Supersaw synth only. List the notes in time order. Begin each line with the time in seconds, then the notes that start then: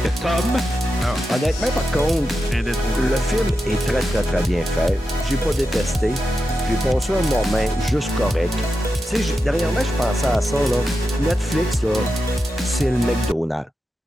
Already playing: B3 F#4 C#5 D#5 B5
0.28 B3 F#4 C#5 D#5 A5
0.59 B3 F#4 C#5 D#5 A5
0.92 B3 F#4 C#5 D#5 B5
1.13 B3 F#4 C#5 D#5 G#5
1.45 E4 B4 D#5 F#5 G#5
1.66 E4 B4 D#5 F#5 B5
1.99 E4 B4 D#5 F#5 G#5
2.31 E4 B4 D#5 F#5 G#5
2.73 E4 B4 D#5 F#5 G#5
3.06 E4 B4 D#5 F#5 G#5
3.16 E4 B4 D#5 F#5 G#5
3.38 E4 B4 D#5 F#5 B5
3.70 E4 B4 D#5 F#5 G#5
4.02 E4 B4 D#5 F#5 G#5
4.45 E4 B4 D#5 F#5 G#5
4.77 E4 B4 D#5 F#5 G#5
4.88 E4 B4 D#5 F#5 G#5
5.09 E4 B4 D#5 F#5 B5
5.42 E4 B4 D#5 F#5 G#5
5.73 E4 B4 D#5 F#5 G#5
6.16 E4 B4 D#5 F#5 G#5
6.49 E4 B4 D#5 F#5 G#5
6.59 E4 B4 D#5 F#5 G#5
6.80 E4 B4 D#5 F#5 B5
7.13 E4 B4 D#5 F#5 G#5
7.45 E4 B4 D#5 F#5 G#5
7.88 A3 F#4 B4 C#5 A5
8.20 A3 F#4 B4 C#5 A5
8.31 A3 F#4 B4 C#5 A5
8.52 A3 F#4 B4 C#5 B5
8.85 A3 F#4 B4 C#5 A5
9.16 A3 F#4 B4 C#5 A5
9.59 A3 F#4 B4 C#5 A5
9.92 A3 F#4 B4 C#5 A5
10.02 A3 F#4 B4 C#5 A5
10.23 A3 F#4 B4 C#5 B5
10.56 A3 F#4 B4 C#5 A5
10.88 A3 F#4 B4 C#5 A5
11.30 A3 F#4 B4 C#5 A5
11.63 A3 F#4 B4 C#5 A5
11.73 B3 F#4 C#5 D#5 A5
11.95 B3 F#4 C#5 D#5 B5
12.27 B3 F#4 C#5 D#5 A5
12.59 B3 F#4 C#5 D#5 A5
13.02 B3 F#4 C#5 D#5 A5